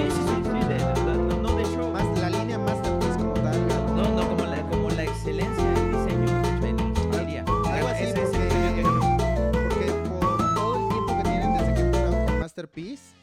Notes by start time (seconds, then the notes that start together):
Already playing: D3 D4
0.10 F1 F3 F4 F5, cowbell, high conga, low agogo, maracas
0.27 C3 C4, cowbell, high conga, low conga, low agogo, maracas
0.44 B2 A3 B3 A4 E5, high conga, low conga, maracas
0.61 B1, cowbell, high conga, low timbale, low agogo, maracas
0.79 C3 F3 C4 F4 F5, cowbell, high conga, maracas
0.96 G2 F3 G3 F4 F5, cowbell, high conga, low agogo, maracas
1.13 F3 A3 F4 A4 B4, high conga, maracas
1.30 cowbell, high conga, low timbale, low agogo, maracas
1.47 E2 E3 G#3 E4 G#4 B4, cowbell, high conga, low agogo, maracas
1.64 E3 E4 E5, cowbell, high conga, maracas
1.82 high conga, maracas
1.98 A1 G#3 G#4 B4, cowbell, high conga, low timbale, low agogo, maracas
2.15 E3 E4 E5, cowbell, high conga, maracas
2.32 A2 A3, cowbell, high conga, low agogo, maracas
2.49 C3 G3 C4 G4 A4, high conga, maracas
2.66 G3 G4 A4, cowbell, high conga, low timbale, low agogo, maracas
2.83 F1 F3 F4 F5, cowbell, high conga, low agogo, maracas
3.01 B2 B3, cowbell, high conga, low conga, low agogo, maracas
3.17 A2 A3 A4 C5, high conga, low conga, maracas
3.35 B1, cowbell, high conga, low timbale, low agogo, maracas
3.52 A2 F3 A3 F4 F5, cowbell, maracas
3.69 F3 F4 F5, cowbell, high conga, low agogo, maracas
3.87 A2 A3 A4 B4, high conga, maracas
4.04 cowbell, high conga, low timbale, low agogo, maracas
4.21 E2 G#3 G#4 B4, cowbell, high conga, high timbale, low agogo, maracas
4.38 G#2 E3 G#3 E4 E5, cowbell, high conga, high timbale, maracas
4.55 high conga, high timbale, maracas
4.72 A1 G#3 G#4 B4, cowbell, high conga, low agogo, maracas
4.89 E3 E4 E5, cowbell, high conga, low timbale, maracas
5.07 cowbell, high conga, low agogo, maracas
5.24 G3 G4 A4, high conga, maracas
5.41 G3 G4 A4, cowbell, high conga, low timbale, low agogo, maracas
5.57 F1 F3 F4 G4 F5, cowbell, high conga, low agogo, maracas
5.75 A4, cowbell, high conga, low conga, low agogo, maracas
5.92 A3 G4 A4 C5, high conga, maracas
6.09 B1 F4, cowbell, high conga, low timbale, low agogo, maracas
6.26 F3 F4 F5, cowbell, maracas
6.44 F3 F4 F5, cowbell, high conga, low agogo, maracas
6.61 A3 A4 B4, high conga, maracas
6.78 cowbell, high conga, low timbale, low agogo, maracas
6.95 E2 G#3 G#4 B4, cowbell, high conga, low agogo, maracas
7.13 E3 E4 E5, cowbell, high conga, maracas
7.30 high conga, maracas
7.46 A1 G#3 G#4 B4 D6, cowbell, high conga, low timbale, low agogo, maracas
7.64 E3 E4 E5 G#5, cowbell, high conga, maracas
7.81 E5, cowbell, high conga, low agogo, maracas
7.99 G3 G4 A4 D5, high conga, maracas
8.15 G3 G4 A4 C5, cowbell, high conga, low timbale, low agogo, maracas
8.33 F1 F3 F4 A4 F5, cowbell, high conga, low agogo, maracas
8.50 F4, cowbell, high conga, low conga, low agogo, maracas
8.67 A3 A4 C5, high conga, maracas
8.84 B1 D6, cowbell, high conga, low timbale, low agogo, maracas
9.01 F3 F4 F5 G5, cowbell, high conga, maracas
9.19 F3 F4 E5 F5, cowbell, high conga, low agogo, maracas
9.36 A3 A4 B4 D5, high conga, maracas
9.53 B4, cowbell, high conga, low timbale, low agogo, maracas
9.70 E2 G#3 G#4 A4 B4, cowbell, high bongo, high conga, low agogo, maracas
9.88 E3 E4 G#4 E5, cowbell, high bongo, high conga, maracas
10.05 low bongo, high conga, maracas
10.22 A1 G#3 G#4 B4 D6, cowbell, low bongo, high conga, low timbale, low agogo, maracas
10.39 E3 E4 E5 E6, cowbell, low bongo, high conga, maracas
10.56 C6, cowbell, high conga, low agogo, maracas
10.73 G3 G4 A4 A5, high conga, maracas
10.90 G3 G4 A4 C6, cowbell, high conga, low timbale, low agogo, maracas
11.07 F1 F3 F4 F5 G5, cowbell, high conga, low agogo, maracas
11.24 F5, cowbell, high conga, low conga, low agogo, maracas
11.42 A3 A4 C5 G5, high conga, low conga, maracas
11.59 B1 E5, cowbell, high conga, low timbale, low agogo, maracas
11.75 F3 F4 D#5 F5, cowbell, maracas
11.93 F3 F4 D5 F5, cowbell, high conga, low agogo, maracas
12.10 A3 A4 B4 E5, high conga, maracas
12.27 B4, cowbell, high conga, low timbale, low agogo, maracas